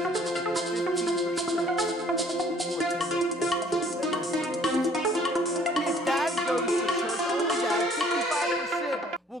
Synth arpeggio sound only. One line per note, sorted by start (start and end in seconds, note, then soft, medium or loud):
0.05 0.15 F#4 medium
0.15 0.19 A4 medium
0.35 0.40 F5 medium
0.46 0.53 A4 medium
0.56 0.63 F4 medium
0.86 0.96 F#4 medium
1.07 1.14 F4 medium
1.37 1.44 F4 medium
1.48 1.57 F4 medium
1.58 1.62 F4 medium
1.68 1.75 F#5 medium
1.78 1.85 A4 loud
1.89 1.95 F4 medium
2.09 2.13 F4 loud
2.19 2.26 F4 medium
2.29 2.33 F5 medium
2.40 2.46 F#4 medium
2.50 2.57 F4 medium
2.60 2.64 F#5 medium
2.80 2.87 F4 medium
3.21 3.31 F4 medium
3.31 3.41 F#4 medium
3.42 3.46 A4 medium
3.62 3.66 F5 medium
3.72 3.79 A4 medium
3.82 3.89 F4 medium
4.13 4.23 F#4 medium
4.33 4.40 F4 medium
4.64 4.71 F4 medium
4.74 4.83 F4 medium
4.84 4.89 F4 medium
4.95 5.02 F#5 medium
5.05 5.12 A4 loud
5.15 5.22 F4 medium
5.35 5.40 F4 loud
5.56 5.66 F4 medium
5.66 5.70 F5 medium
5.76 5.83 D#4 medium
5.86 5.91 F4 medium
6.07 6.14 F4 medium
6.48 6.57 F4 medium
6.58 6.68 F4 medium
6.68 6.72 A4 medium
6.88 6.95 F4 medium
7.29 7.38 F4 medium
7.40 7.49 F4 medium
7.50 7.54 A4 medium
7.70 7.77 F4 medium
8.11 8.18 F4 medium
8.52 8.59 F4 medium
8.72 8.79 F4 medium
8.93 8.99 F4 medium
9.13 9.17 F4 medium